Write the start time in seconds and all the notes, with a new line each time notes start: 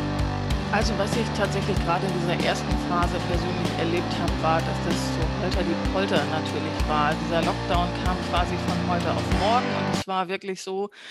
Already playing: G1 G2 D3 G3 B3 D4
0.19 D3 G3, kick, ride
0.50 D2 G2 D3 G3 B3 D4, kick, ride
0.81 D3 G3 B3 D4, kick, ride
1.13 G2 D3 G3 B3 D4, snare, ride
1.44 D3 G3, ride
1.61 snare
1.75 D2 D3 A3 C4 D4, kick, ride
1.79 F#4
2.07 A3 D4, ride
2.38 D3 A3 C4 D4, snare, ride
2.42 F#4
2.69 A3 D4, kick, ride
3.00 A1 D3 A3 C4 D4, kick, ride
3.04 F#4
3.19 snare
3.32 A3 C4 D4 F#4, kick, ride
3.63 D3 A3 D4, snare, ride
3.67 C4 F#4
3.95 A3 D4, ride
4.13 snare
4.26 C2 C3 G3 C4, kick, ride
4.30 D4
4.57 G3 C4, ride
4.89 C3 G3 C4, snare, ride
4.93 D4
5.21 G3 C4, kick, ride
5.53 G2 C3 G3 C4 D4, kick, ride
5.84 G3 C4 D4, kick, ride
6.16 C3 G3 C4 D4, snare, ride
6.48 G3 C4, ride
6.79 A#1 A#2 D3 F3 A#3 D4, kick, ride
7.10 F3 A#3, ride
7.41 A#2 D3 F3 A#3 D4, snare, ride
7.73 F3 A#3, kick, ride
8.05 F2 A#2 D3 F3 A#3 D4, kick, ride
8.21 snare
8.36 F3 A#3 D4, kick, ride
8.67 A#2 D3 F3 A#3 D4, snare, ride
8.99 F3 A#3, ride
9.17 snare
9.30 G2 D3 G3 B3 D4 G4 B4 F#5, kick, crash
9.61 D3 G3
9.93 G2 D3 G3, snare, open hi-hat